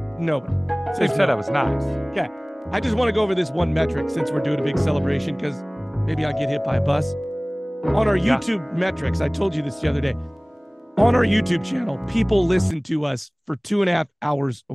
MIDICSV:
0, 0, Header, 1, 4, 480
1, 0, Start_track
1, 0, Key_signature, 4, "minor"
1, 0, Tempo, 779221
1, 1012, Time_signature, 4, 2, 24, 8
1, 7829, End_track
2, 0, Start_track
2, 0, Title_t, "Vibraphone"
2, 0, Program_c, 0, 11
2, 3790, Note_on_c, 0, 78, 69
2, 3888, Note_off_c, 0, 78, 0
2, 3893, Note_on_c, 0, 76, 83
2, 3900, Note_on_c, 0, 73, 68
2, 4121, Note_off_c, 0, 76, 0
2, 4125, Note_off_c, 0, 73, 0
2, 4134, Note_on_c, 0, 73, 82
2, 4262, Note_off_c, 0, 73, 0
2, 4268, Note_on_c, 0, 71, 71
2, 4828, Note_off_c, 0, 71, 0
2, 7829, End_track
3, 0, Start_track
3, 0, Title_t, "Felt piano"
3, 0, Program_c, 1, 0
3, 0, Control_c, 1, 64, 127
3, 0, Note_on_c, 1, 54, 71
3, 0, Note_on_c, 1, 59, 65
3, 0, Note_on_c, 1, 61, 63
3, 0, Note_on_c, 1, 64, 63
3, 0, Note_on_c, 1, 68, 73
3, 0, Note_on_c, 1, 73, 64
3, 269, Note_off_c, 1, 64, 0
3, 295, Note_off_c, 1, 68, 0
3, 426, Note_on_c, 1, 80, 57
3, 428, Note_on_c, 1, 71, 54
3, 526, Note_off_c, 1, 80, 0
3, 527, Note_off_c, 1, 71, 0
3, 531, Note_on_c, 1, 78, 65
3, 533, Note_on_c, 1, 70, 57
3, 660, Note_off_c, 1, 78, 0
3, 661, Note_off_c, 1, 70, 0
3, 668, Note_on_c, 1, 76, 64
3, 671, Note_on_c, 1, 68, 57
3, 896, Note_off_c, 1, 76, 0
3, 897, Note_off_c, 1, 68, 0
3, 906, Note_off_c, 1, 73, 0
3, 906, Note_on_c, 1, 73, 65
3, 910, Note_on_c, 1, 64, 53
3, 975, Note_off_c, 1, 54, 0
3, 980, Note_off_c, 1, 59, 0
3, 985, Note_off_c, 1, 61, 0
3, 985, Note_off_c, 1, 64, 0
3, 994, Note_on_c, 1, 64, 68
3, 1001, Note_on_c, 1, 59, 67
3, 1012, Note_on_c, 1, 61, 69
3, 1021, Control_c, 1, 64, 0
3, 1022, Note_on_c, 1, 63, 62
3, 1031, Note_on_c, 1, 68, 74
3, 1130, Control_c, 1, 64, 127
3, 1135, Note_off_c, 1, 73, 0
3, 2183, Note_off_c, 1, 59, 0
3, 2188, Note_off_c, 1, 61, 0
3, 2193, Note_off_c, 1, 63, 0
3, 2198, Note_off_c, 1, 68, 0
3, 2339, Note_on_c, 1, 68, 61
3, 2343, Note_on_c, 1, 59, 53
3, 2419, Note_off_c, 1, 64, 0
3, 2443, Note_off_c, 1, 68, 0
3, 2445, Note_off_c, 1, 59, 0
3, 2450, Note_on_c, 1, 70, 64
3, 2452, Note_on_c, 1, 61, 56
3, 2580, Note_off_c, 1, 61, 0
3, 2580, Note_off_c, 1, 70, 0
3, 2584, Note_on_c, 1, 71, 70
3, 2587, Note_on_c, 1, 63, 58
3, 2685, Note_off_c, 1, 71, 0
3, 2687, Note_off_c, 1, 63, 0
3, 2688, Note_on_c, 1, 73, 62
3, 2689, Note_on_c, 1, 64, 54
3, 2818, Note_off_c, 1, 73, 0
3, 2819, Note_off_c, 1, 64, 0
3, 2829, Note_on_c, 1, 68, 63
3, 2834, Note_on_c, 1, 59, 52
3, 2917, Note_off_c, 1, 59, 0
3, 2917, Note_on_c, 1, 54, 72
3, 2926, Note_on_c, 1, 59, 69
3, 2937, Note_on_c, 1, 61, 69
3, 2941, Control_c, 1, 64, 0
3, 2945, Note_off_c, 1, 68, 0
3, 2946, Note_on_c, 1, 64, 64
3, 2954, Note_on_c, 1, 68, 83
3, 3044, Control_c, 1, 64, 127
3, 4820, Note_off_c, 1, 54, 0
3, 4825, Note_off_c, 1, 59, 0
3, 4826, Note_on_c, 1, 51, 56
3, 4830, Note_off_c, 1, 61, 0
3, 4834, Note_off_c, 1, 64, 0
3, 4837, Note_on_c, 1, 59, 64
3, 4839, Note_off_c, 1, 68, 0
3, 4848, Note_on_c, 1, 61, 68
3, 4854, Note_on_c, 1, 63, 64
3, 4860, Control_c, 1, 64, 0
3, 4865, Note_on_c, 1, 68, 80
3, 4870, Note_on_c, 1, 64, 70
3, 4884, Note_off_c, 1, 51, 0
3, 4953, Control_c, 1, 64, 127
3, 6740, Note_off_c, 1, 59, 0
3, 6746, Note_off_c, 1, 61, 0
3, 6748, Note_off_c, 1, 63, 0
3, 6754, Note_off_c, 1, 68, 0
3, 6757, Note_off_c, 1, 64, 0
3, 6758, Note_on_c, 1, 54, 66
3, 6768, Note_on_c, 1, 59, 64
3, 6777, Note_on_c, 1, 61, 65
3, 6779, Control_c, 1, 64, 0
3, 6786, Note_on_c, 1, 64, 61
3, 6798, Note_on_c, 1, 68, 80
3, 6880, Control_c, 1, 64, 127
3, 7829, Note_off_c, 1, 54, 0
3, 7829, Note_off_c, 1, 59, 0
3, 7829, Note_off_c, 1, 61, 0
3, 7829, Note_off_c, 1, 64, 0
3, 7829, Note_off_c, 1, 68, 0
3, 7829, End_track
4, 0, Start_track
4, 0, Title_t, "Double bass"
4, 0, Program_c, 2, 43
4, 299, Note_on_c, 2, 30, 89
4, 504, Note_off_c, 2, 30, 0
4, 1017, Note_on_c, 2, 37, 97
4, 1223, Note_off_c, 2, 37, 0
4, 1633, Note_on_c, 2, 40, 49
4, 1708, Note_off_c, 2, 40, 0
4, 1736, Note_on_c, 2, 40, 82
4, 1942, Note_off_c, 2, 40, 0
4, 2217, Note_on_c, 2, 39, 81
4, 2423, Note_off_c, 2, 39, 0
4, 2936, Note_on_c, 2, 30, 113
4, 3142, Note_off_c, 2, 30, 0
4, 3552, Note_on_c, 2, 32, 48
4, 3628, Note_off_c, 2, 32, 0
4, 3659, Note_on_c, 2, 32, 92
4, 3864, Note_off_c, 2, 32, 0
4, 4138, Note_on_c, 2, 30, 90
4, 4343, Note_off_c, 2, 30, 0
4, 4857, Note_on_c, 2, 37, 99
4, 5063, Note_off_c, 2, 37, 0
4, 5471, Note_on_c, 2, 40, 48
4, 5547, Note_off_c, 2, 40, 0
4, 5575, Note_on_c, 2, 40, 85
4, 5782, Note_off_c, 2, 40, 0
4, 6058, Note_on_c, 2, 39, 82
4, 6263, Note_off_c, 2, 39, 0
4, 6779, Note_on_c, 2, 30, 106
4, 6984, Note_off_c, 2, 30, 0
4, 7395, Note_on_c, 2, 35, 47
4, 7470, Note_off_c, 2, 35, 0
4, 7497, Note_on_c, 2, 35, 83
4, 7703, Note_off_c, 2, 35, 0
4, 7741, Note_on_c, 2, 42, 107
4, 7829, Note_off_c, 2, 42, 0
4, 7829, End_track
0, 0, End_of_file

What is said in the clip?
Nobody. They've said. I was nice. Okay. I just want to go over this one metric since we're doing a big celebration because maybe I'll get hit by a bus. On our Yeah. YouTube metrics, I told you this the other day. On our YouTube channel, people listen to us for two and a half hours a